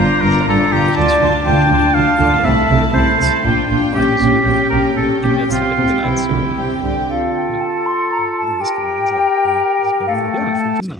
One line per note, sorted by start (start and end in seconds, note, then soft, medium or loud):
0.00 0.23 D4 medium
0.00 0.21 F4 soft
0.00 0.23 C5 medium
0.00 0.23 A#5 soft
0.22 0.31 G1 soft
0.22 0.32 G2 soft
0.22 0.47 D4 soft
0.22 0.46 F4 soft
0.22 0.48 A#4 medium
0.22 0.49 A#5 soft
0.48 0.56 G1 soft
0.48 0.57 G2 soft
0.48 0.73 D4 soft
0.48 0.72 F4 soft
0.48 0.74 A4 medium
0.48 0.73 A#5 soft
0.73 0.81 G1 soft
0.73 0.82 G2 soft
0.73 0.96 D4 soft
0.73 0.97 F4 soft
0.73 0.96 G4 medium
0.73 0.98 A#5 soft
0.96 1.06 D2 soft
0.96 1.06 D3 medium
0.96 1.21 D4 soft
0.96 1.20 F4 medium
0.96 1.28 D5 medium
0.96 1.21 A5 soft
1.21 1.30 D2 soft
1.21 1.31 D3 soft
1.21 1.46 D4 soft
1.21 1.45 F4 soft
1.21 1.46 A5 soft
1.46 1.55 D2 medium
1.46 1.54 D3 soft
1.46 1.70 D4 soft
1.46 1.69 F4 soft
1.46 1.95 G5 medium
1.46 1.71 A5 soft
1.71 1.80 D2 soft
1.71 1.79 D3 soft
1.71 1.94 D4 soft
1.71 1.94 F4 soft
1.71 1.95 A5 soft
1.94 2.05 D2 soft
1.94 2.04 D3 soft
1.94 2.19 D4 soft
1.94 2.18 F4 soft
1.94 2.46 F5 medium
1.94 2.19 A5 soft
2.19 2.28 D2 soft
2.19 2.28 D3 soft
2.19 2.45 D4 soft
2.19 2.44 F4 soft
2.19 2.45 A5 soft
2.44 2.53 C2 soft
2.44 2.53 C3 medium
2.44 2.69 A3 soft
2.44 2.68 E4 medium
2.44 2.93 E5 medium
2.44 2.69 A5 soft
2.70 2.78 C2 soft
2.70 2.78 C3 medium
2.70 2.94 A3 soft
2.70 2.94 E4 soft
2.70 2.94 A5 soft
2.94 3.03 C2 soft
2.94 3.02 C3 soft
2.94 3.18 A3 soft
2.94 3.20 E4 soft
2.94 3.68 C5 medium
2.94 3.18 A5 soft
3.19 3.28 C2 soft
3.19 3.28 C3 soft
3.19 3.44 A3 soft
3.19 3.45 E4 soft
3.19 3.44 A5 soft
3.45 3.53 A#1 soft
3.45 3.53 A#2 soft
3.45 3.68 D4 soft
3.45 3.70 F4 soft
3.45 3.70 G5 soft
3.69 3.78 A#1 soft
3.69 3.79 A#2 soft
3.69 3.94 D4 soft
3.69 3.95 F4 soft
3.69 3.95 G5 soft
3.95 4.04 A#1 soft
3.95 4.05 A#2 soft
3.95 4.19 C#4 soft
3.95 4.67 G4 medium
3.95 4.20 G4 soft
3.95 4.21 G5 soft
4.20 4.29 A#1 soft
4.20 4.29 A#2 soft
4.20 4.45 C#4 soft
4.20 4.44 G4 soft
4.20 4.46 G5 soft
4.46 4.54 A#1 soft
4.46 4.54 A#2 soft
4.46 4.70 C#4 soft
4.46 4.71 G4 soft
4.46 4.72 G5 soft
4.70 4.80 A#1 soft
4.70 4.80 A#2 soft
4.70 4.96 C#4 soft
4.70 4.95 G4 soft
4.70 4.82 A#4 soft
4.70 4.97 G5 soft
4.96 5.06 A#1 soft
4.96 5.06 A#2 soft
4.96 5.23 C#4 soft
4.96 5.23 G4 soft
4.96 5.09 A4 medium
4.96 5.24 G5 soft
5.23 5.31 A#1 soft
5.23 5.32 A#2 soft
5.23 5.50 C#4 soft
5.23 5.35 G4 soft
5.23 5.50 G4 soft
5.23 5.51 G5 soft
5.50 5.59 C2 soft
5.50 5.58 C3 soft
5.50 5.77 C4 soft
5.50 6.06 F4 medium
5.50 5.76 G4 soft
5.50 5.77 G5 soft
5.77 5.86 C2 soft
5.77 5.86 C3 soft
5.77 6.03 C4 soft
5.77 6.03 G4 soft
5.77 6.04 G5 soft
6.04 6.12 C2 soft
6.04 6.12 E3 soft
6.04 6.30 C4 soft
6.04 6.84 E4 soft
6.04 6.29 G4 soft
6.04 6.30 G5 soft
6.30 6.38 C2 soft
6.30 6.38 D3 soft
6.30 6.56 C4 soft
6.30 6.56 G4 soft
6.30 6.56 G5 soft
6.57 6.65 C2 soft
6.57 6.84 C3 soft
6.57 6.83 C4 soft
6.57 6.81 G4 soft
6.57 6.84 G5 soft
6.82 6.92 C2 soft
6.82 7.10 D3 soft
6.82 7.10 C4 soft
6.82 7.09 G4 soft
6.82 7.11 G5 soft
7.09 8.62 F4 soft
7.09 8.57 A4 soft
7.09 7.34 F5 soft
7.36 7.62 G5 soft
7.61 7.88 A5 medium
7.86 8.11 C6 medium
8.12 8.18 A#5 medium
8.36 8.63 A5 medium
8.60 10.07 G4 soft
8.60 10.05 A#4 soft
8.60 10.07 G5 medium
10.07 10.80 A3 soft
10.07 10.80 A4 medium
10.07 10.13 F5 medium
10.32 10.57 G5 medium
10.57 10.80 A5 medium